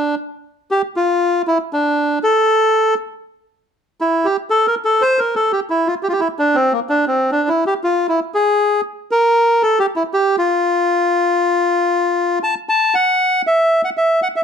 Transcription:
0.00 0.15 D4 medium
0.71 0.82 G4 medium
0.96 1.42 F4 medium
1.47 1.58 E4 medium
1.73 2.19 D4 medium
2.23 2.94 A4 loud
4.01 4.27 E4 medium
4.25 4.37 G4 medium
4.50 4.67 A4 medium
4.67 4.75 A#4 medium
4.85 5.03 A4 medium
5.02 5.20 C5 medium
5.19 5.35 A#4 medium
5.36 5.52 A4 medium
5.52 5.60 G4 medium
5.70 5.88 E4 medium
5.87 5.95 F4 medium
6.03 6.08 G4 medium
6.09 6.13 F4 medium
6.09 6.20 G4 medium
6.20 6.28 E4 medium
6.39 6.56 D4 medium
6.55 6.73 C4 medium
6.72 6.80 A#3 medium
6.89 7.05 D4 medium
7.07 7.31 C4 medium
7.32 7.49 D4 medium
7.48 7.64 E4 medium
7.67 7.74 G4 medium
7.84 8.07 F4 medium
8.09 8.20 E4 medium
8.34 8.81 G#4 medium
9.11 9.63 A#4 loud
9.63 9.79 A4 medium
9.79 9.86 G4 medium
9.96 10.03 E4 medium
10.13 10.36 G4 medium
10.38 12.39 F4 medium
12.43 12.55 A5 medium
12.69 12.95 A5 medium
12.95 13.42 F#5 medium
13.47 13.82 E5 medium
13.84 13.90 F#5 medium
13.97 14.20 E5 medium
14.22 14.28 F#5 medium
14.36 14.41 E5 medium

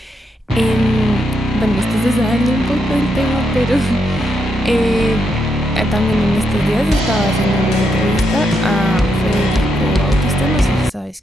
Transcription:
0.50 1.75 B0 medium
0.50 1.77 B1 medium
0.50 1.77 F#2 medium
0.50 1.77 B2 loud
1.78 2.55 A1 medium
1.78 2.57 A2 medium
1.78 2.57 E3 medium
1.78 2.57 A3 medium
2.58 3.12 B0 medium
2.58 3.14 B1 medium
2.58 3.14 F#2 medium
2.58 3.14 B2 loud
3.14 3.52 D1 medium
3.14 3.54 D2 medium
3.14 3.54 A2 medium
3.14 3.55 D3 medium
3.54 4.15 F#1 medium
3.54 4.17 F#2 medium
3.54 4.18 C#3 medium
3.54 4.18 F#3 medium
4.17 4.95 B0 medium
4.17 4.97 B1 medium
4.17 4.97 F#2 medium
4.17 4.98 B2 loud
4.98 5.30 G1 medium
4.98 5.30 G2 medium
4.98 5.30 D3 medium
4.98 5.31 G3 loud
5.30 6.08 D1 loud
5.30 6.10 D2 medium
5.30 6.11 A2 medium
5.30 6.11 D3 medium
6.11 6.34 E1 medium
6.11 6.34 E2 medium
6.11 6.35 B2 loud
6.36 6.58 D1 medium
6.36 6.58 D2 medium
6.36 6.58 A2 loud
6.59 6.90 G1 medium
6.59 6.91 G2 medium
6.59 6.91 D3 medium
6.59 6.92 G3 loud
6.91 8.15 B0 medium
6.91 8.18 B1 medium
6.91 8.18 F#2 loud
6.91 8.18 B2 loud
6.91 8.18 B3 medium
6.91 8.18 F#4 medium
6.91 8.18 C#5 medium
6.91 kick loud
6.91 crash loud
6.91 crash medium
7.72 crash medium
8.18 8.95 A1 medium
8.18 8.98 A2 medium
8.18 8.98 E3 loud
8.18 8.98 A3 medium
8.18 8.98 A3 loud
8.18 8.98 E4 medium
8.18 8.99 B4 medium
8.18 kick loud
8.18 crash loud
8.51 snare loud
8.51 crash medium
8.99 9.52 B0 medium
8.99 9.54 B1 medium
8.99 9.54 F#2 medium
8.99 9.55 B2 medium
8.99 10.90 B3 medium
8.99 10.90 F#4 medium
8.99 10.90 C#5 medium
8.99 kick loud
9.32 crash medium
9.54 9.93 D1 medium
9.54 9.94 D2 medium
9.54 9.94 A2 medium
9.54 9.95 D3 loud
9.54 kick loud
9.95 10.55 F#1 medium
9.95 10.57 F#2 loud
9.95 10.58 C#3 loud
9.95 10.58 F#3 medium
9.95 kick loud
10.12 kick loud
10.12 crash medium
10.58 10.90 B0 medium
10.58 10.90 B1 medium
10.58 10.90 F#2 medium
10.58 10.90 B2 loud
10.58 kick loud

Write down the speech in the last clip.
en, bueno, esto se sale un poco del tema, pero eh, también en estos días estaba haciendo una entrevista a Federico Bautista, no sé si sabes